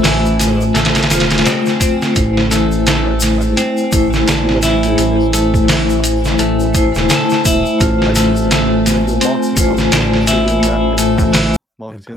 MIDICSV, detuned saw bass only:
0, 0, Header, 1, 2, 480
1, 0, Start_track
1, 0, Key_signature, 0, "minor"
1, 0, Tempo, 705882
1, 1467, Time_signature, 4, 2, 24, 8
1, 7864, End_track
2, 0, Start_track
2, 0, Title_t, "Detuned saw bass"
2, 0, Program_c, 0, 39
2, 0, Note_on_c, 0, 33, 96
2, 488, Note_off_c, 0, 33, 0
2, 509, Note_on_c, 0, 33, 72
2, 750, Note_on_c, 0, 28, 91
2, 760, Note_off_c, 0, 33, 0
2, 870, Note_off_c, 0, 28, 0
2, 888, Note_on_c, 0, 28, 77
2, 976, Note_off_c, 0, 28, 0
2, 1472, Note_on_c, 0, 33, 97
2, 2410, Note_off_c, 0, 33, 0
2, 2670, Note_on_c, 0, 33, 93
2, 2884, Note_off_c, 0, 33, 0
2, 2914, Note_on_c, 0, 33, 80
2, 3371, Note_off_c, 0, 33, 0
2, 3392, Note_on_c, 0, 33, 92
2, 4330, Note_off_c, 0, 33, 0
2, 4351, Note_on_c, 0, 33, 73
2, 4701, Note_off_c, 0, 33, 0
2, 4731, Note_on_c, 0, 28, 92
2, 4817, Note_off_c, 0, 28, 0
2, 5070, Note_on_c, 0, 28, 95
2, 5190, Note_off_c, 0, 28, 0
2, 5309, Note_on_c, 0, 33, 98
2, 6248, Note_off_c, 0, 33, 0
2, 6506, Note_on_c, 0, 33, 90
2, 6722, Note_off_c, 0, 33, 0
2, 6748, Note_on_c, 0, 33, 82
2, 7208, Note_off_c, 0, 33, 0
2, 7227, Note_on_c, 0, 33, 99
2, 7864, Note_off_c, 0, 33, 0
2, 7864, End_track
0, 0, End_of_file